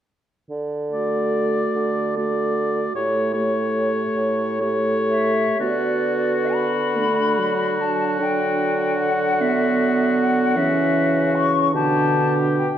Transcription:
0.50 D3
0.91 A3 F#4 D5
1.76 D3
2.17 A3 F#4 D5
2.95 A2 A3 G4 C#5
3.34 A3 G4 C#5
4.17 A2
4.61 A3 G4 C#5
5.10 E5
5.60 D3 B3 F#4 D5
6.53 B5
6.96 A3 D4
7.39 F#3
7.81 F#3 A5
8.20 D3 D4 G5
9.01 F#5
9.41 B3 E5
10.19 F#5
10.56 C#3 E3 C#4 E5
11.35 C#6
11.74 B2 D3 D4 G4 A5
12.58 G5

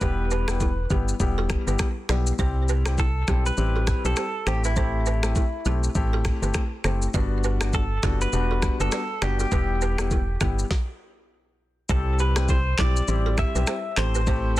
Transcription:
Already playing: B4
0.01 E1 G3 B3 E4 G4 B4, kick, shaker
0.31 G4 B4, shaker
0.48 G3 B3 E4 G4, finger snap, cross-stick, shaker
0.60 E4 A4, kick, shaker
0.90 G1 G3 B3 E4 G4, kick, shaker
1.08 shaker
1.20 E1 G3 B3 E4 G4, kick, shaker
1.38 F#4 A4
1.50 finger snap, kick, cross-stick, shaker
1.67 G1 G3 B3 E4 G4 B4, shaker
1.79 finger snap, kick, cross-stick, shaker
2.09 B1 G3 B3 E4 G4 B4 D5, finger snap, cross-stick, shaker
2.27 shaker
2.39 C2 G3 C4 E4 G4 C5, kick, shaker
2.68 G4 B4, shaker
2.86 G3 C4 E4 G4, finger snap, cross-stick, shaker
2.98 E4 A4, kick, shaker
3.28 B1 G3 C4 E4 G4, finger snap, kick, cross-stick, shaker
3.46 B4, shaker
3.57 A1 G3 C4 E4 G4, shaker
3.76 F#4 A4
3.87 finger snap, kick, cross-stick, shaker
4.04 B1 G3 C4 E4 G4 A4 B4, shaker
4.16 G4 C5, finger snap, cross-stick, shaker
4.47 A1 A3 C4 E4 G4 A4 C5, finger snap, cross-stick, shaker
4.64 E4 G4 B4, shaker
4.76 A3 C4 E4 G4 A4 C5, kick, shaker
5.06 G4 B4, shaker
5.23 A3 C4 E4 G4, finger snap, cross-stick, shaker
5.36 E4 A4, kick, shaker
5.65 B1 A3 C4 E4 G4, shaker
5.84 shaker
5.95 A1 A3 C4 E4 G4, kick, shaker
6.13 F#4 A4
6.25 finger snap, kick, cross-stick, shaker
6.42 G1 A3 C4 E4 G4 B4, shaker
6.54 finger snap, kick, cross-stick, shaker
6.84 F#1 A3 C4 E4 G4 A4 C5, finger snap, cross-stick, shaker
7.02 shaker
7.14 G1 G3 B3 D4 F#4 B4 D5, kick, shaker
7.44 G4 B4, shaker
7.61 G3 B3 D4 F#4, finger snap, cross-stick, shaker
7.73 F#4 A4, kick, shaker
8.03 F#1 G3 B3 D4 E4 F#4 G4, finger snap, kick, cross-stick, shaker
8.21 B4, shaker
8.33 E1 G3 B3 D4 F#4, shaker
8.51 F#4 A4
8.62 finger snap, kick, cross-stick, shaker
8.80 F#1 G3 B3 D4 F#4 G4 A4 B4, shaker
8.92 B4 D5, finger snap, cross-stick, shaker
9.22 F#1 G3 B3 D4 F#4 G4 B4 D5, finger snap, cross-stick, shaker
9.40 F#4 G4 A4, shaker
9.52 E1 G3 B3 E4 G4 B4, kick, shaker
9.81 G4 B4, shaker
9.98 G3 B3 E4 G4, finger snap, cross-stick, shaker
10.11 E4 A4, kick, shaker
10.41 G1 G3 B3 E4 G4, finger snap, kick, cross-stick, shaker
10.59 shaker
10.71 kick, snare
11.89 C2 G3 C4 E4 G4 A4 C5, kick, shaker
12.19 G4 B4, shaker
12.36 G3 C4 E4 G4, finger snap, cross-stick, shaker
12.48 E4 A4 C5, kick, shaker
12.78 B1 G3 C4 E4 G4 D5, finger snap, kick, cross-stick, clap, shaker
12.97 shaker
13.08 A1 G3 C4 E4 G4, shaker
13.26 F#4 A4
13.38 E5, finger snap, kick, cross-stick, shaker
13.55 B1 G3 C4 E4 G4 B4, shaker
13.67 G4 C5, finger snap, cross-stick, shaker
13.97 A1 A3 C4 E4 G4 A4 C5, finger snap, cross-stick, clap, shaker
14.15 G4 B4, shaker
14.27 A3 C4 E4 G4 A4 C5, kick, shaker
14.57 shaker

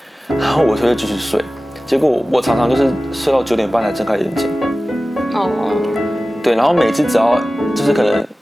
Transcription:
0.29 C#2 C#3 C#4 E4 G#4 E5
0.57 C#4 E4 G#4 C#5
2.46 C#2 C#3 C#4 E4 G#4 E5
2.73 C#4 E4 G#4 E5
3.81 E4 E5
4.36 C#4 E4 G#4 E5
4.62 G#3 C#4 E4 C#5
4.88 B3 B4
5.16 C#4 C#5
5.44 A3 A4
5.70 G#3 G#4
5.96 E4 E5
6.77 C#4 C#5
7.04 B3 B4
7.32 C#4 C#5
7.58 G#3 A3 C#4 E4 A4
7.86 G#3 G#4
8.12 E4 E5

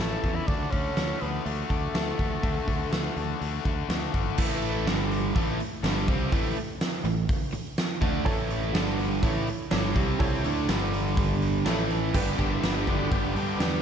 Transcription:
0.00 A1 A2 E3 A3 C#4 E4
0.23 E2 A2 E3 A3 C#4 E4, kick, open hi-hat
0.35 E4
0.47 D2 D3 A3 D4 F#4, kick, open hi-hat
0.71 D2 D3 A3 C#4 D4 F#4, kick, open hi-hat
0.96 D2 D3 A3 D4 F#4, snare, open hi-hat
1.20 D2 D3 A3 B3 D4 F#4, open hi-hat
1.45 D2 D3 A3 D4 F#4, open hi-hat
1.70 D2 D3 A3 D4 F#4, kick, open hi-hat
1.94 D2 D3 A3 D4 F#4, snare, open hi-hat
2.18 D2 D3 A3 D4 F#4, kick, open hi-hat
2.42 D2 D3 A3 D4 F#4, kick, open hi-hat
2.66 D2 D3 A3 D4 F#4, kick, open hi-hat
2.91 D2 D3 A3 D4 F#4, snare, open hi-hat
3.16 D2 D3 A3 D4 F#4, open hi-hat
3.39 D2 D3 A3 D4 F#4, open hi-hat
3.64 D2 D3 A3 D4 F#4, kick, open hi-hat
3.89 D2 D3 A3 D4 F#4, snare, open hi-hat
4.12 G1 D3 A3 D4 F#4, kick, open hi-hat
4.37 A1 A2 E3 A3, kick, crash
4.63 open hi-hat
4.85 G1 G2 D3 G3, snare, open hi-hat
5.12 open hi-hat
5.34 A1 A2 E3 A3, kick, open hi-hat
5.60 open hi-hat
5.83 G1 G2 D3 G3, snare, open hi-hat
6.08 C2 C3 G3 C4, kick, open hi-hat
6.31 A1 A2 E3 A3, kick, open hi-hat
6.56 muted fingered electric bass stroke, muted overdriven electric guitar stroke, open hi-hat
6.81 snare, open hi-hat
7.04 A1 A2 E3, open hi-hat
7.29 kick, open hi-hat
7.53 muted fingered electric bass stroke, muted overdriven electric guitar stroke, open hi-hat
7.78 snare, open hi-hat
8.01 D2 D3 A3 D4, kick, open hi-hat
8.25 A1 A2 E3 A3 E4 A4 C#5, kick, open hi-hat
8.50 open hi-hat
8.73 G1 G2 D3 G3 D4 G4 D5, snare, open hi-hat
8.99 open hi-hat
9.22 A1 A2 E3 A3 E4 A4 C#5, kick, open hi-hat
9.47 open hi-hat
9.71 G1 G2 D3 G3 E4 A4 C#5, snare, open hi-hat
9.95 C2 C3 G3 C4, kick, open hi-hat
10.19 C2 C3 G3 C4 E4 A4 C#5, kick, open hi-hat
10.43 D2 D3 A3 D4, open hi-hat
10.68 G1 G2 D3 G3 D4 G4 D5, snare, open hi-hat
10.93 open hi-hat
11.16 D4 G4 D5, kick, open hi-hat
11.42 open hi-hat
11.65 A1 A2 E3 A3 E4 A4 C#5, snare, open hi-hat
11.90 open hi-hat
12.13 G1 G2 D3 G3 B3 D4 G4 B4, kick, crash
12.37 G1 G2 D3 G3 B3 D4 G4, kick, open hi-hat
12.53 E4
12.62 G1 G2 D3 G3 B3 D4 F#4 G4 B4, snare, open hi-hat
12.76 G4
12.86 G2 D3 G3 B3 D4 G4, kick, open hi-hat
12.90 E4
13.01 F#4
13.10 G1 G2 D3 G3 B3 D4 G4 B4, kick, open hi-hat
13.35 G2 D3 G3 B3 D4 G4, open hi-hat
13.58 E2 G2 D3 G3 B3 D4 G4 B4, snare, open hi-hat

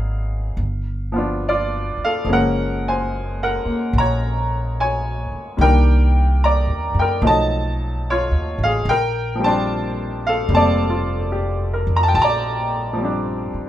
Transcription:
Already playing: G#1 F#3 A#3 B3 D#4 G#4 F5
0.57 G1
1.12 F3 B3 F4
1.18 D4
1.49 F4 D5
1.97 muted upright bass stroke
2.04 A4 F5
2.24 F#1 F3 G#3 A#3
2.29 C#4 A#4 F#5
2.88 C5 G#5
3.43 A#4 F#5
3.65 A#3, muted upright bass stroke
3.93 A#1
3.98 C#5 A#5
4.80 C#5 G#5
5.32 muted upright bass stroke
5.57 C2 D#3 G3 A#3
5.61 D4 A#4 G5
6.44 D5 A#5
6.67 D#2
6.94 F#2
6.99 A#4 G5
7.22 B1 F3 F#3 A3 D#4
7.27 D#5 A5
8.10 F4 C#5
8.31 D#2
8.58 A1
8.63 G#4 F5
8.85 A#1 G5
8.90 A#4
9.35 F3
9.40 G3 C4
9.44 D4 C5 A5
10.27 A4 F5
10.49 F1 G3 A#3
10.53 C4 D5 A5
10.90 F4
11.32 G4
11.73 A#4
11.87 F2
11.96 A#5
12.03 A5
12.08 G5
12.14 A#1 A5
12.22 D5 A#5
12.93 F3
12.98 G3 C4
13.05 D4
13.54 muted upright bass stroke

